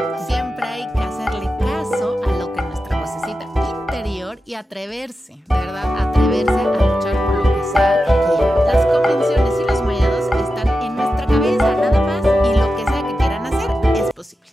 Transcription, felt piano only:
1.58 1.89 A4 medium
1.91 2.53 B4 medium
6.16 6.30 A4 medium
6.30 6.64 B4 medium
6.65 6.77 D5 medium
6.78 7.72 D5 medium
7.75 8.05 G5 loud
8.07 8.37 E5 loud
8.39 8.54 D5 medium
8.56 8.67 D5 medium
8.68 8.72 G5 medium
8.73 8.87 E5 medium
8.89 9.22 E5 medium
9.20 9.37 D5 medium
9.36 10.28 B4 medium
11.29 11.44 A4 medium
11.45 11.59 B4 medium
11.61 11.66 E5 loud
11.78 12.22 D5 medium
12.24 12.84 D5 loud
13.82 13.98 A4 medium
13.99 14.11 B4 medium

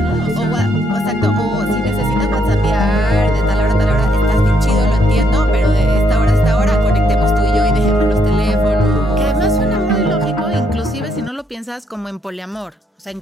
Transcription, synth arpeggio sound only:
0.00 0.10 D#2 medium
0.11 0.18 A#2 medium
0.27 0.42 D3 medium
0.42 0.54 D#3 medium
0.58 0.73 G#2 medium
0.74 0.81 D#3 medium
0.90 1.05 G3 medium
1.06 1.17 G#3 medium
1.22 1.36 G#2 loud
1.37 1.44 D3 medium
1.53 1.65 D#3 medium
1.69 1.84 G#3 medium
1.84 1.96 G#2 medium
2.00 2.12 C3 medium
2.16 2.23 G#3 medium
2.32 2.47 D#4 medium
2.48 2.63 G#2 medium
2.63 2.70 D#3 medium
2.80 2.94 G3 medium
2.96 3.07 G#3 medium
3.11 3.26 G#2 loud
3.27 3.34 D3 medium
3.43 3.54 D#3 medium
3.59 3.73 G#3 medium
3.74 3.86 G#2 medium
3.90 4.01 C3 medium
4.06 4.13 G#3 medium
4.22 4.37 D#4 medium
4.37 4.52 G#2 medium
4.53 4.60 D#3 medium
4.69 4.84 G3 medium
4.85 4.96 G#3 medium
5.00 5.15 G#2 loud
5.16 5.23 D3 medium
5.32 5.43 D#3 medium
5.48 5.63 G#3 medium
5.64 5.75 G#2 medium
5.79 5.91 C3 medium
5.95 6.02 G#3 medium
6.11 6.26 D#4 medium
6.27 6.42 G#2 medium
6.43 6.49 D#3 medium
6.58 6.73 G3 medium
6.74 6.86 G#3 medium
6.90 7.05 G#2 loud
7.06 7.12 D3 medium
7.21 7.33 D#3 medium
7.37 7.52 G#3 medium
7.53 7.64 G#2 medium
7.69 7.80 C3 medium
7.84 7.91 G#3 medium
8.00 8.15 D#4 medium
8.16 8.31 G#2 medium
8.32 8.39 D#3 medium
8.48 8.63 G3 medium
8.63 8.75 G#3 medium
8.79 8.94 G#2 loud
8.95 9.02 D3 medium
9.10 9.22 D#3 medium
9.26 9.42 G#3 medium
9.42 9.54 G#2 medium
9.58 9.70 C3 medium
9.74 9.89 G#3 medium
9.89 10.05 G3 loud
10.05 10.20 D#3 medium
10.21 10.36 D3 medium
10.37 10.49 D#4 medium
10.53 10.68 G#2 loud
10.68 10.84 D#2 medium
10.84 10.91 A#2 medium
11.00 11.15 D3 medium
11.16 11.28 D#3 medium

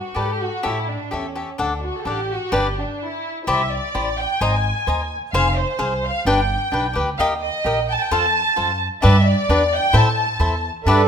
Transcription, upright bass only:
0.16 0.47 G#2 medium
0.65 0.95 A2 medium
1.13 1.43 E2 medium
1.59 1.89 D2 medium
2.05 2.36 A1 medium
2.52 2.83 G1 medium
3.47 3.78 C2 medium
3.95 4.24 A1 medium
4.41 4.70 G#1 medium
4.87 5.16 D#2 medium
5.33 5.63 F1 medium
5.79 6.09 C2 medium
6.25 6.55 G1 medium
6.72 6.93 B1 medium
6.96 7.16 D2 medium
7.19 7.48 D#2 medium
7.65 7.95 A#1 medium
8.11 8.41 F2 medium
8.58 8.87 F#2 medium
9.04 9.33 G2 loud
9.49 9.78 E2 medium
9.93 10.23 A2 medium
10.39 10.70 E2 medium
10.86 11.07 G2 medium

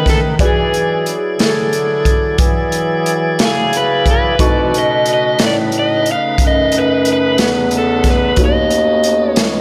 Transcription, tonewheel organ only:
0.00 0.35 C#3 medium
0.00 0.35 A3 medium
0.00 0.35 D#4 medium
0.00 0.36 B4 medium
0.41 4.36 F#3 medium
0.41 4.36 E4 medium
0.41 4.35 G#4 medium
0.41 4.36 D5 medium
4.39 4.73 E3 medium
4.39 4.69 A3 medium
4.39 4.72 C4 medium
4.39 4.73 D5 medium
4.70 8.34 C#3 medium
4.70 8.34 A3 medium
4.70 8.33 D#4 medium
4.70 8.34 B4 medium
8.36 9.61 A3 medium
8.36 9.61 B3 medium
8.36 9.61 C#4 medium
8.36 9.61 D#4 medium

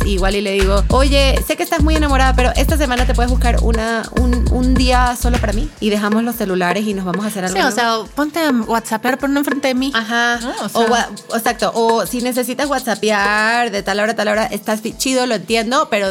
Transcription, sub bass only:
0.00 0.10 E1 loud
0.17 0.29 D1 medium
0.61 0.86 G#1 medium
0.90 1.40 A1 loud
1.79 2.04 B1 medium
2.09 2.48 A1 medium
2.55 2.66 G#1 loud
2.98 3.23 G#1 loud
3.28 3.78 A1 loud
4.17 4.48 B1 medium
4.47 4.85 A1 loud
4.93 5.04 G#1 medium
5.22 5.34 A1 loud
5.52 5.63 D1 medium

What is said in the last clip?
Igual y le digo, oye, sé que estás muy enamorada, pero esta semana te puedes buscar una, un, un día solo para mí y dejamos los celulares y nos vamos a hacer algo. Sí, o nuevo". sea, ponte a WhatsApp, pero no enfrente de mí. Ajá. ¿no? O O, sea- wa- exacto. O si necesitas WhatsAppear de tal hora a tal hora, estás chido, lo entiendo, pero